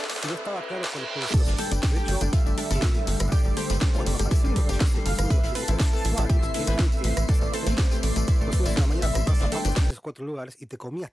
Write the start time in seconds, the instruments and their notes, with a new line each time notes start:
Already playing: ambient pad B2 C3 A3 A4, grand piano A3 C4 E4 B4, riser
0.04 snare
0.10 synth pluck A3, snare, open hi-hat
0.16 snare
0.23 synth pluck A3, grand piano A3 C4 E4 B4, snare, closed hi-hat, tambourine
0.29 snare
0.34 grand piano A3 C4 E4 B4, reverse cymbal
0.59 grand piano A3 C4 E4 B4
0.72 grand piano A3 C4 E4 B4
0.84 snare
0.97 grand piano A3 C4 E4 B4
1.09 grand piano A3 C4 E4 B4
1.22 snare
1.33 ambient pad D3 G3 A3 G4 A4, grand piano G3 A3 D4 A4, synth pluck A4, synth texture C5 C7, analog synth lead D5, kick, closed hi-hat, tambourine, crash
1.46 analog synth bass G1, synth pluck D4, snare, tambourine
1.58 grand piano G3 A3 D4 A4, synth pluck A4, analog synth lead G5, closed hi-hat, open hi-hat
1.72 analog synth bass G1, grand piano G3 A3 D4 B4, synth pluck D4, closed hi-hat, tambourine
1.83 synth pluck D4, kick, snare, closed hi-hat, tambourine
1.96 grand piano G3 A3 D4 A4, synth pluck G4, tambourine
2.08 analog synth bass G1, synth pluck D4, closed hi-hat, open hi-hat
2.21 analog synth bass G1, grand piano G3 A3 D4 A4, synth pluck D4, closed hi-hat, tambourine
2.33 grand piano G3 A3 D4 A4, synth pluck F4, analog synth lead E5, kick, closed hi-hat, tambourine
2.45 analog synth bass G1, synth pluck D4, closed hi-hat, tambourine
2.57 grand piano G3 A3 D4 A4, synth pluck D4, closed hi-hat, open hi-hat
2.71 analog synth bass G1, grand piano G3 A3 D4 A4, synth pluck A4, snare, closed hi-hat, tambourine
2.82 kick, snare, closed hi-hat, tambourine
2.94 grand piano G3 A3 D4 A4, tambourine
3.07 analog synth bass G1, grand piano G3 A3 D4 A4, closed hi-hat, open hi-hat
3.20 analog synth bass G1, cross-stick, closed hi-hat, tambourine
3.32 grand piano G3 A3 D4 A4, synth pluck G4, analog synth lead D5, kick, closed hi-hat, tambourine
3.44 analog synth bass G1, synth pluck G3, tambourine
3.57 grand piano G3 A3 D4 A4, synth pluck G4, analog synth lead C5, closed hi-hat, open hi-hat
3.70 analog synth bass G1, synth pluck G3, grand piano G3 A3 D4 B4, snare, closed hi-hat, tambourine
3.81 synth pluck G3, kick, snare, closed hi-hat
3.94 grand piano G3 A3 D4 A4, synth pluck F4, tambourine
4.06 analog synth bass G1, synth pluck G3, analog synth lead D5, closed hi-hat, open hi-hat
4.19 analog synth bass G1, synth pluck G3, grand piano G3 A3 D4 A4, closed hi-hat, tambourine
4.31 grand piano G3 A3 D4 A4, synth pluck E4, analog synth lead D5, kick, closed hi-hat, tambourine
4.44 analog synth bass G1, synth pluck G3, tambourine
4.56 synth pluck G3, grand piano G3 A3 D4 A4, kick, closed hi-hat, open hi-hat
4.69 analog synth bass G1, grand piano G3 A3 D4 A4, synth pluck G4, closed hi-hat, tambourine
4.80 kick, snare, closed hi-hat, tambourine
4.94 grand piano G3 A3 D4 A4, snare, tambourine
5.06 analog synth bass G1, grand piano G3 A3 D4 A4, analog synth lead F5, closed hi-hat, open hi-hat
5.19 analog synth bass G1, cross-stick, closed hi-hat, tambourine
5.30 ambient pad B2 C3 E3 A3 E4, grand piano A3 C4 E4 B4, synth pluck B4, analog synth lead E5, kick, closed hi-hat, tambourine
5.43 analog synth bass A1, synth pluck E4, snare, tambourine
5.55 grand piano A3 C4 E4 B4, synth pluck B4, analog synth lead A5, closed hi-hat, open hi-hat
5.68 analog synth bass A1, grand piano A3 C4 E4 C5, synth pluck E4, closed hi-hat, tambourine
5.80 synth pluck E4, kick, snare, closed hi-hat, tambourine
5.93 grand piano A3 C4 E4 B4, synth pluck A4, tambourine
6.05 analog synth bass A1, synth pluck E4, closed hi-hat, open hi-hat
6.17 analog synth bass A1, grand piano A3 C4 E4 B4, synth pluck E4, closed hi-hat, tambourine
6.29 grand piano A3 C4 E4 B4, synth pluck G4, analog synth lead E5, kick, closed hi-hat, tambourine
6.42 analog synth bass A1, synth pluck E4, closed hi-hat, tambourine
6.54 grand piano A3 C4 E4 B4, synth pluck E4, closed hi-hat, open hi-hat
6.67 analog synth bass A1, grand piano A3 C4 E4, synth pluck B4, snare, closed hi-hat, tambourine
6.79 kick, snare, closed hi-hat, tambourine
6.92 grand piano A3 C4 E4 B4, tambourine
7.04 analog synth bass A1, grand piano A3 C4 E4 B4, closed hi-hat, open hi-hat
7.17 analog synth bass A1, cross-stick, closed hi-hat, tambourine
7.28 grand piano A3 C4 E4 B4, synth pluck A4, analog synth lead D5, kick, closed hi-hat, tambourine
7.41 analog synth bass A1, synth pluck A3, tambourine
7.53 grand piano A3 C4 E4 B4, synth pluck A4, analog synth lead C5, closed hi-hat, open hi-hat
7.66 analog synth bass A1, synth pluck A3, grand piano A3 C4 E4 C5, snare, closed hi-hat, tambourine
7.78 synth pluck A3, kick, snare, closed hi-hat, tambourine
7.91 grand piano A3 C4 E4 B4, synth pluck G4, tambourine
8.02 analog synth bass A1, synth pluck A3, analog synth lead D5, closed hi-hat, open hi-hat
8.16 analog synth bass A1, synth pluck A3, grand piano A3 C4 E4 B4, closed hi-hat, tambourine
8.28 synth pluck E4, analog synth lead D5, kick, closed hi-hat, tambourine
8.41 analog synth bass A1, synth pluck A3, tambourine
8.53 grand piano A3 C4 E4 B4, synth pluck A3, kick, closed hi-hat, open hi-hat
8.66 analog synth bass A1, grand piano A3 C4 E4 D5, synth pluck E4, closed hi-hat, tambourine
8.77 kick, snare, closed hi-hat, tambourine
8.90 grand piano A3 C4 E4 B4, snare, tambourine
9.02 analog synth bass A1, grand piano A3 C4 E4 D5, analog synth lead E5, closed hi-hat, open hi-hat
9.15 analog synth bass A1, cross-stick, closed hi-hat, tambourine
9.27 ambient pad A2 D3 G3 D4 G4, grand piano G3 A3 D4 A4, synth pluck A4, analog synth lead D5, kick, closed hi-hat, tambourine
9.39 analog synth bass G1, synth pluck D4, snare, tambourine
9.52 grand piano G3 A3 D4 A4, synth pluck A4, analog synth lead G5, closed hi-hat, open hi-hat
9.65 analog synth bass G1, grand piano G3 A3 D4 B4, synth pluck D4, closed hi-hat, tambourine
9.76 synth pluck D4, kick, snare, closed hi-hat, tambourine